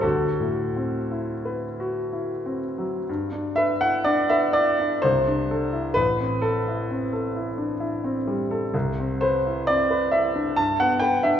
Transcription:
\new Staff \with { instrumentName = "Grand piano" } { \time 3/4 \key g \major \tempo 4 = 63 << { <fis' a'>2~ <fis' a'>8 r8 | r8 e''16 fis''16 d''16 e''16 d''8 c''4 | b'8 a'2~ a'8 | r8 c''8 d''8 e''8 a''16 fis''16 g''16 e''16 | } \\ { \tuplet 3/2 { d,8 a,8 c'8 e'8 b'8 fis'8 e'8 c'8 fis8 } | g,16 d'16 b'16 e'16 d'16 b'16 e'16 d'16 c,16 d'16 a'16 e'16 | a,,16 c'8 e'16 c'16 a'16 e'16 d'16 e'16 c'16 g16 a'16 | c,16 c'16 b'16 e'16 c'16 b'16 e'16 d'16 g,16 b16 b'16 d'16 | } >> }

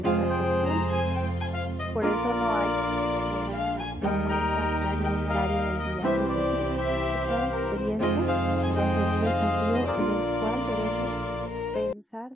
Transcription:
<<
  \new Staff \with { instrumentName = "Violin" } { \time 4/4 \key f \dorian \tempo 4 = 121 f''8 g''8. bes''8 aes''8 g''8 aes''16 f''8 ees''8 | d''2. f''8 aes''8 | g''8 bes''4 bes''8 g''8 f''4 ees''8 | e''8 d''4 e''4 f''8 bes'8 c''8 |
ees''8 f''8. aes''16 g''4 f''4 ees''16 d''16~ | d''2. bes'8 c''8 | }
  \new Staff \with { instrumentName = "Bandoneon" } { \time 4/4 \key f \dorian << { f''8 g''8. bes''8 aes''8 g''8 aes''16 f''8 ees''8 | d''2. f''8 aes''8 | g''8 bes''4 bes''8 g''8 f''4 ees''8 | e''8 d''4 e''4 f''8 bes'8 c''8 |
ees''8 f''8. aes''16 g''4 f''4 ees''16 d''16~ | d''2. r4 | } \\ { <aes' c''>8 c''2 r4. | <f' bes'>2. r4 | <bes' ees''>8 <ees'' g''>4. <bes' ees''>8 bes'4. | <g' c''>8 g'4 <g' c''>2 r8 |
<aes' c''>8 <aes' c''>4 <c'' ees''>4 <aes' c''>4~ <aes' c''>16 <f' bes'>16~ | <f' bes'>2. r4 | } >> }
  \new Staff \with { instrumentName = "String section" } { \time 4/4 \key f \dorian <aes c' f'>1 | <bes d' f'>1 | <bes ees' g'>1 | <c' e' g'>1 |
<aes ees' f'>1 | <bes d' f'>1 | }
  \new Staff \with { instrumentName = "Nylon-string guitar" } { \time 4/4 \key f \dorian <c f aes c' f'>1 | <d bes d' f'>1 | <ees g bes ees' g'>1 | <c e g c' e'>1 |
<c ees aes c' f'>1 | <d bes d' f'>1 | }
  \new Staff \with { instrumentName = "Double bass" } { \clef bass \time 4/4 \key f \dorian f,1 | bes,,1 | ees,1 | c,1 |
f,1 | bes,,1 | }
>>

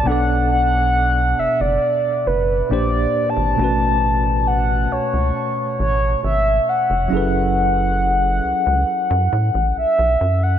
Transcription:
<<
  \new Staff \with { instrumentName = "Soft synth lead" } { \time 4/4 \key a \major \tempo 4 = 68 fis''8 fis''4 e''16 d''8. b'8 \tuplet 3/2 { d''4 a''8~ } | a''4 fis''8 cis''4 cis''8 e''8 fis''8~ | fis''2. e''8. fis''16 | }
  \new Staff \with { instrumentName = "Tine electric piano" } { \time 4/4 \key a \major <b, b d' a' d''>2. <bes, bes d' g' c''>4 | <b, a cis' fis' b'>1 | <fis cis' e' gis' a' b'>1 | }
  \new Staff \with { instrumentName = "Analog synth bass" } { \clef bass \time 4/4 \key a \major b,,4. fis,,16 fis,,16 r8 fis,,8 bes,,8 r16 gis,,16 | a,,4. cis,16 cis,16 r8 a,,8 gis,,8 r16 f,,16 | fis,,4. cis,16 cis,16 r16 fis,16 a,16 a,,16 b,,16 b,,16 fis,8 | }
>>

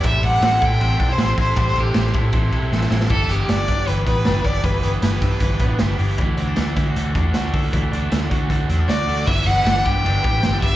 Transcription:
<<
  \new Staff \with { instrumentName = "Violin" } { \time 4/4 \key g \major \tempo 4 = 156 e''8 fis''4 g''4~ g''16 c''8. c''8 | c''8 g'4 r2 r8 | a'8 g'8 d''4 b'8 b'4 d''8 | b'4 b'2~ b'8 r8 |
r1 | r2. d''4 | e''8 fis''4 g''2 e''8 | }
  \new Staff \with { instrumentName = "String section" } { \time 4/4 \key g \major <g' a' c'''>1~ | <g' a' c'''>1 | r1 | r1 |
r1 | r1 | <g' b' e'''>1 | }
  \new Staff \with { instrumentName = "Overdriven electric guitar" } { \time 4/4 \key g \major <a, e g c' e' a'>8 <g c' e' a'>8 <a, e g c' e' a'>8 <g c' e' a'>8 <g c' e' a'>8 <g c' e' a'>8 <a, e g c' e' a'>8 <g c' e' a'>8 | <a, e g c' e' a'>8 <g c' e' a'>8 <a, e g c' e' a'>8 <g c' e' a'>8 <g c' e' a'>8 <g c' e' a'>8 <a, e g c' e' a'>8 <g c' e' a'>8 | <g, e g b d' g'>8 <g b d' g'>8 <g b d' g'>8 <g b d' g'>8 <g, e g b d' g'>8 <g b d' g'>8 <g b d' g'>8 <g b d' g'>8 | <g, e g b d' g'>8 <g b d' g'>8 <g b d' g'>8 <g b d' g'>8 <g, e g b d' g'>8 <g b d' g'>8 <g b d' g'>8 <g b d' g'>8 |
<d e a d' fis' d''>8 <a d' fis' d''>8 <a d' fis' d''>8 <a d' fis' d''>8 <d e a d' fis' d''>8 <a d' fis' d''>8 <a d' fis' d''>8 <a d' fis' d''>8 | <d e a d' fis' d''>8 <a d' fis' d''>8 <a d' fis' d''>8 <a d' fis' d''>8 <d e a d' fis' d''>8 <a d' fis' d''>8 <a d' fis' d''>8 <a d' fis' d''>8 | <g, e b d' e' b'>8 <b d' e' b'>8 <g, e b d' e' b'>8 <b d' e' b'>8 <b d' e' b'>8 <b d' e' b'>8 <g, e b d' e' b'>8 <b d' e' b'>8 | }
  \new Staff \with { instrumentName = "Clean electric guitar" } { \time 4/4 \key g \major g8 g8 c'8 e'8 c'8 d'16 e'16 c'8 e'8 | g8 g8 c'8 e'8 c'8 e'8 c'8 e'8 | e8 b8 e8 d'8 e8 b8 d'8 e8 | e8 b8 e8 c'16 d'16 e8 b8 c'16 d'16 e8 |
e8 c'16 d'16 a8 e'16 fis'16 a8 d'8 fis'8 a8 | e8 d'8 a8 fis'8 a8 c'16 d'16 fis'8 a8 | e8 b8 d'8 g'8 d'8 g'8 c'16 d'16 g'8 | }
  \new Staff \with { instrumentName = "Fingered electric bass" } { \clef bass \time 4/4 \key g \major a,,8 a,,8 a,,8 a,8 a,,8 b,,8 a,,8 a,,8 | a,,8 a,,8 a,,8 a,8 a,,8 b,,8 a,,8 a,,8 | g,,8 g,,8 g,,8 g,8 g,,8 a,,8 g,,8 g,,8 | g,,8 g,,8 g,,8 g,8 g,,8 a,,8 g,,8 g,,8 |
d,8 d,8 d,8 d8 d,8 e,8 d,8 d,8 | d,8 d,8 d,8 d8 d,8 e,8 d,8 d,8 | g,,8 g,,8 g,,8 g,8 g,,8 a,,8 g,,8 g,,8 | }
  \new DrumStaff \with { instrumentName = "Drums" } \drummode { \time 4/4 <hhp bd cymr>8 cymr8 <cymr sn>8 <bd cymr>8 cymr8 <bd cymr>8 <cymr sn>8 <hho bd cymr>8 | <hhp bd cymr>8 cymr8 <cymr sn>8 <bd cymr sn>8 <bd cymr>8 cymr8 sn16 sn16 sn16 sn16 | <cymc bd>8 hh8 <hh sn>8 <hh bd>8 hh8 <hh bd>8 <hh sn>8 <hho bd>8 | <hh bd>8 hh8 <hh sn>8 <hh bd>8 <hh bd>8 <hh bd>8 <hh sn>8 hho8 |
<hh bd>8 hh8 <hh sn>8 <hh bd sn>8 hh8 <hh bd>8 <hh sn>8 <hho bd>8 | <hh bd>8 hh8 <hh sn>8 <hh bd>8 <hh bd>8 hh8 <hh sn>8 hho8 | <cymc bd>8 cymr8 <cymr sn>8 <bd cymr sn>8 cymr8 <bd cymr>8 <cymr sn>8 <hho bd cymr>8 | }
>>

